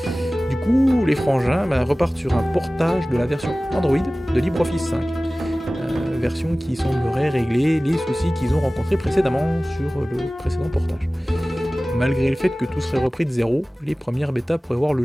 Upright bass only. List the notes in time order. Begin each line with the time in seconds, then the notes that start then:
0.06 E2
1.46 E2
1.74 E2
2.01 E2
2.29 E2
3.70 E2
3.98 E2
4.27 E2
4.55 E2
5.95 E2
6.23 E2
6.50 E2
6.79 E2
8.19 E2
8.48 E2
8.76 E2
9.04 E2
10.45 E2
10.73 E2
11.01 E2
11.28 E2
12.69 E2
12.97 E2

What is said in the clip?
Du coup, les frangins ben, repartent sur un portage de la version Android de LibreOffice 5. Euh, version qui semblerait régler les soucis qu'ils ont rencontrés précédemment sur le précédent portage. Malgré le fait que tout serait repris de zéro, les premières bêtas pourraient voir le